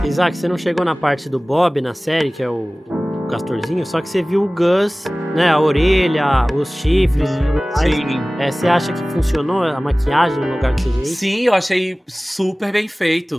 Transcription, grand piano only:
0.04 2.87 E3 medium
0.04 2.87 G3 medium
0.04 2.87 A3 medium
0.04 2.88 C4 medium
0.04 2.88 G4 medium
2.90 5.01 E3 medium
2.90 5.01 G3 medium
2.90 5.02 A3 medium
2.90 5.02 C4 medium
2.90 5.03 A4 medium
5.05 5.77 E3 medium
5.05 5.77 G3 medium
5.05 5.77 A#3 medium
5.05 5.77 C#4 medium
5.05 5.78 G4 medium
5.75 7.86 D#3 medium
5.75 7.87 F#3 medium
5.75 7.87 A3 medium
5.75 7.88 B3 medium
5.75 6.83 F#4 medium
7.20 7.40 A4 soft
7.20 7.40 D#5 medium
7.41 7.55 G#4 medium
7.41 7.55 C#5 medium
7.56 7.76 F#4 medium
7.56 7.75 B4 medium
7.77 8.11 D#4 soft
7.77 8.10 A4 medium
7.91 8.63 D#3 medium
7.91 8.63 F#3 medium
7.91 8.63 A3 medium
7.91 8.62 B3 medium
7.91 8.63 F#4 medium
8.61 10.72 B2 medium
8.61 10.73 E3 medium
8.61 10.73 G3 medium
8.61 10.03 B3 medium
8.61 10.04 D4 medium
8.61 10.04 G4 medium
10.06 10.26 E4 medium
10.06 10.26 B4 medium
10.27 10.41 E4 medium
10.27 10.41 A4 medium
10.42 10.62 D4 medium
10.42 10.61 G4 medium
10.63 10.97 B3 medium
10.63 10.96 E4 medium

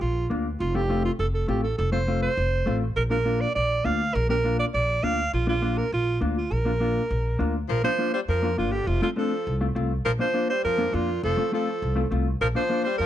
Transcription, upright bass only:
0.01 0.25 A#1 medium
0.31 0.54 D2 medium
0.60 1.08 F1 loud
1.19 1.43 F1 medium
1.48 1.72 A1 medium
1.79 2.26 F1 loud
2.37 2.61 F1 loud
2.67 2.91 A1 medium
2.96 3.44 A#1 loud
3.56 3.79 A#1 medium
3.85 4.09 D2 loud
4.15 4.62 A#1 loud
4.74 4.98 A#1 loud
5.04 5.27 D2 medium
5.33 5.80 A#1 loud
5.92 6.16 A#1 loud
6.21 6.45 D2 medium
6.51 6.98 A#1 medium
7.11 7.34 A#1 loud
7.40 7.64 D2 medium
7.69 7.81 A#1 loud
8.28 8.60 F2 medium
8.58 8.82 G1 medium
8.87 8.99 F1 loud
9.47 9.70 C2 loud
9.76 10.00 C2 medium
10.06 10.17 A#1 loud
10.65 10.88 F2 loud
10.94 11.17 F2 medium
11.23 11.35 F1 loud
11.82 12.06 C2 medium
12.12 12.35 C2 medium
12.41 12.53 A#1 loud
12.99 13.06 F2 medium

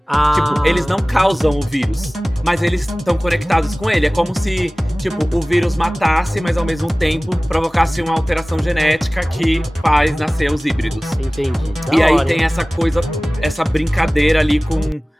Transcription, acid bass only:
0.14 0.20 G#2 medium
0.35 0.47 G#2 medium
0.46 0.57 G#3 medium
0.56 0.62 G#2 medium
0.67 0.78 G#3 medium
0.77 0.81 G2 loud
0.88 0.94 G#2 medium
1.09 1.21 G#2 medium
1.19 1.32 G#3 medium
1.30 1.36 G#2 medium
1.40 1.53 G#3 medium
1.51 1.55 G2 loud
1.62 1.68 G#2 medium
1.83 1.95 G#2 medium
1.94 2.05 G#3 medium
2.04 2.10 G#2 medium
2.15 2.26 G#3 medium
2.25 2.28 G2 loud
2.36 2.41 G#2 medium
2.57 2.69 G#2 medium
2.67 2.80 G#3 medium
2.78 2.84 G#2 medium
2.88 3.01 G#3 medium
2.99 3.03 G2 loud
3.09 3.15 G#2 medium
3.30 3.43 G#2 medium
3.41 3.53 G#3 medium
3.52 3.58 G#2 medium
3.62 3.74 G#3 medium
3.73 3.76 G2 loud
3.84 3.89 G#2 medium
4.05 4.16 G#2 medium
4.15 4.27 G#3 medium
4.26 4.31 G#2 medium
4.36 4.48 G#3 medium
4.47 4.50 G2 medium
4.57 4.63 G#2 medium
4.78 4.91 G#2 medium
4.89 5.01 G#3 medium
4.99 5.05 G#2 medium
5.10 5.22 G#3 medium
5.21 5.24 G2 loud
5.32 5.37 G#2 medium
5.53 5.64 G#2 medium
5.63 5.75 G#3 medium
5.74 5.79 G#2 medium
5.84 5.96 G#3 medium
5.95 5.98 G2 medium
6.05 6.11 G#2 medium
6.26 6.39 G#2 medium
6.37 6.49 G#3 medium
6.47 6.53 G#2 medium
6.58 6.70 G#3 medium
6.69 6.72 G2 loud
6.80 6.85 G#2 medium
7.01 7.12 E2 medium
7.11 7.23 E3 medium
7.22 7.27 E2 medium
7.32 7.44 E3 medium
7.43 7.46 D2 loud
7.53 7.59 E2 medium
7.74 7.87 E2 medium
7.85 7.97 E3 medium
7.95 8.01 E2 medium
8.06 8.18 E3 medium
8.16 8.20 D2 loud
8.27 8.33 E2 medium
8.49 8.60 E2 medium
8.59 8.71 E3 medium
8.70 8.75 E2 medium
8.80 8.92 E3 medium
8.91 8.94 D2 loud
9.01 9.07 E2 medium
9.22 9.35 E2 medium
9.33 9.45 E3 medium
9.43 9.49 E2 medium
9.54 9.66 E3 medium
9.64 9.68 D2 loud
9.75 9.81 E2 medium
9.96 10.08 E2 medium
10.07 10.19 E3 medium
10.18 10.23 E2 medium
10.28 10.40 E3 medium
10.39 10.42 D2 loud
10.49 10.55 E2 medium
10.70 10.82 E2 medium
10.81 10.93 E3 medium
10.91 10.97 E2 medium
11.02 11.14 E3 medium
11.12 11.16 D2 loud
11.23 11.29 E2 medium
11.44 11.56 E2 medium
11.54 11.67 E3 medium
11.65 11.71 E2 medium
11.75 11.88 E3 medium
11.87 11.90 D2 medium
11.97 12.03 E2 medium
12.18 12.30 E2 medium
12.29 12.40 E3 medium
12.39 12.45 E2 medium
12.50 12.61 E3 medium
12.60 12.64 D2 loud
12.71 12.77 E2 medium
12.92 13.04 E2 medium
13.02 13.15 E3 medium
13.13 13.19 E2 medium
13.23 13.36 E3 medium
13.34 13.38 D2 loud
13.44 13.51 E2 medium
13.66 13.72 G#2 medium
13.87 13.99 G#2 medium
13.98 14.09 G#3 medium
14.08 14.14 G#2 medium
14.19 14.31 G#2 medium
14.29 14.33 G2 loud
14.40 14.46 G#2 medium
14.61 14.73 G#2 medium
14.71 14.84 G#3 medium
14.82 14.88 G#2 medium

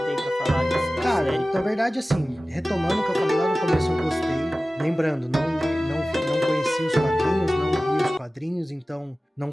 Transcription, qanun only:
0.00 0.92 G4 medium
0.00 0.17 B4 medium
0.18 0.51 B4 medium
0.45 0.77 C5 medium
0.71 1.80 B4 medium
0.97 1.08 F#4 medium
1.02 2.28 G4 medium
2.65 3.15 G4 medium
2.90 3.99 B4 medium
3.15 3.55 G4 medium
3.29 4.46 A4 medium
3.55 3.74 G4 medium
3.68 4.98 F#4 medium
4.11 4.22 E4 medium
4.22 5.40 E4 medium
5.34 5.69 D#4 medium
5.63 7.02 E4 medium
6.14 6.22 C5 medium
6.22 6.27 C5 medium
6.27 6.33 C5 medium
6.33 6.42 C5 medium
6.42 6.48 C5 medium
6.48 6.72 C5 medium
6.66 7.75 B4 medium
6.93 8.11 A4 medium
7.20 7.54 G4 medium
7.48 7.79 F#4 medium
7.73 8.05 G4 medium
7.99 8.17 F#4 medium

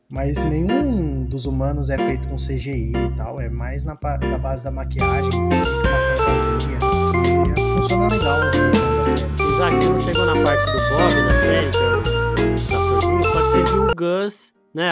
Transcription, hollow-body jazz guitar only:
0.36 0.47 G3 soft
0.36 0.47 A#3 soft
0.36 0.48 F4 soft
0.69 0.79 G3 medium
0.69 0.80 A#3 medium
0.69 0.80 F4 medium
1.98 2.08 G3 medium
1.98 2.08 A#3 medium
1.98 2.09 F4 medium
2.94 3.05 G3 soft
2.94 3.05 A#3 soft
2.94 3.05 F4 medium
4.22 4.33 G3 medium
4.22 4.33 A#3 medium
4.22 4.34 F4 medium
5.51 5.62 F3 medium
5.51 5.62 C4 medium
5.51 5.62 D#4 medium
5.51 5.62 A4 medium
6.27 6.92 A#3 medium
6.27 6.92 D#4 medium
6.27 6.92 G4 medium
8.53 8.72 A3 medium
8.53 8.72 D4 medium
8.53 8.72 F4 medium
9.05 9.16 D3 medium
9.05 9.16 A3 medium
9.05 9.16 C4 medium
9.05 9.16 F#4 medium
9.70 10.11 D3 medium
9.70 10.11 A3 medium
9.70 10.12 C4 medium
9.70 10.12 F#4 medium
10.34 10.44 G3 medium
10.34 10.44 D4 medium
10.34 10.45 F4 medium
10.34 10.45 A#4 medium
10.98 11.39 G3 medium
10.98 11.39 D4 medium
10.98 11.40 F4 medium
10.98 11.40 A#4 medium
11.42 11.60 F#3 medium
11.42 11.60 A#3 medium
11.42 11.61 E4 medium
11.42 11.61 G#4 medium
12.37 12.56 F#3 medium
12.37 12.56 A#3 medium
12.37 12.56 E4 medium
12.37 12.57 G#4 medium
13.53 13.64 F3 medium
13.53 13.64 C4 medium
13.53 13.65 D#4 medium
13.53 13.65 A4 medium

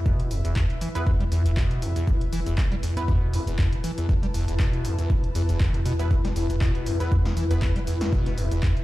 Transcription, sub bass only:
0.06 0.41 E1 loud
0.45 0.54 E1 loud
0.70 0.80 E1 medium
1.07 1.42 E2 medium
1.46 1.66 E1 loud
1.71 1.80 D1 loud
2.07 2.43 E1 loud
2.46 2.56 E1 loud
2.72 2.81 E1 medium
3.08 3.44 E2 medium
3.47 3.68 E1 loud
3.73 3.82 D1 medium
4.09 4.44 E1 loud
4.48 4.58 E1 loud
4.73 4.83 E1 medium
5.10 5.21 E1 medium
5.49 5.70 E1 medium
5.74 6.08 E2 medium
6.11 6.46 E1 loud
6.50 6.59 E1 loud
6.75 6.85 E1 medium
7.12 7.47 E2 medium
7.51 7.71 E1 loud
7.76 7.85 D1 medium
8.13 8.48 E1 loud
8.52 8.61 E1 loud
8.77 8.83 E1 medium

